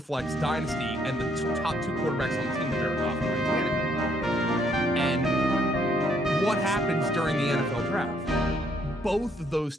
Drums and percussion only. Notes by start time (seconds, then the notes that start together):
0.18 concert bass drum, snare, crash
0.68 concert bass drum, snare
0.94 snare
1.06 snare
1.19 concert bass drum, snare
1.32 snare
1.44 snare
1.70 concert bass drum
1.96 snare
2.20 concert bass drum, snare
2.71 concert bass drum, snare
2.96 snare
3.08 snare
3.21 concert bass drum, snare
3.34 snare
3.46 snare
3.72 concert bass drum
3.97 snare
4.22 concert bass drum, snare, crash
4.73 concert bass drum, snare
4.99 snare
5.11 snare
5.23 concert bass drum, snare
5.36 snare
5.48 snare
5.74 concert bass drum
5.99 snare
6.25 concert bass drum, snare
6.76 concert bass drum, snare
7.01 snare
7.14 snare
7.26 concert bass drum, snare
7.77 concert bass drum, snare
8.28 concert bass drum, snare, crash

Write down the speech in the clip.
flex dynasty, and the t- top two quarterbacks on the team were Jared Goff and Ryan Tannehill. And what happens during the NFL draft? Both of those